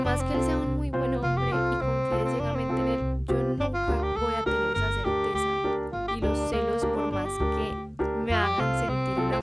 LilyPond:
<<
  \new Staff \with { instrumentName = "Upright piano" } { \time 4/4 \key f \mixolydian \tempo 4 = 204 << { r2. c''4 | r1 | r1 | r1 |
r1 | r1 | r1 | r1 | } \\ { r4 <c' f' a'>8 r4. <c' f'>8 r8 | r4 <c' f' a'>8 r4. <c' f' a'>8 r8 | r4 <c' f' a'>8 r4. <c' f' g'>8 r8 | r4 <d' g' bes'>8 r4. <d' g' bes'>8 r8 |
r4 <d' g' bes'>8 r4. <d' g' bes'>8 r8 | r4 <d' g' bes'>8 r4. <d' g' bes'>8 r8 | r4 <d' g' bes'>8 r4. <d' g' bes'>8 r8 | r4 <c' f' a'>8 r4. <c' f' a'>8 r8 | } >> }
  \new Staff \with { instrumentName = "Tenor saxophone" } { \time 4/4 \key f \mixolydian d'8 c'2 r4. | f'8 g'8 f'4 c'4. c'8 | d'8 c'2 r4. | d'8 f'4 g'8 a'4 bes'4 |
bes'4 g'4 g'4. r8 | f'8 g'8 d'4 bes4. d'8 | d'8 g'2 r4. | f'8 g'8 f'4 c'4. c'8 | }
  \new Staff \with { instrumentName = "Upright bass" } { \clef bass \time 4/4 \key f \mixolydian f,,4 c,4 c,4 c,4 | f,,4 c,4 c,4 c,4 | f,,4 c,4 c,4 c,4 | g,,4 d,4 d,4 d,4 |
g,,4 d,4 d,4 d,4 | g,,4 d,4 d,4 d,4 | g,,4 d,4 d,4 d,4 | f,4 c,4 c,4 c,4 | }
>>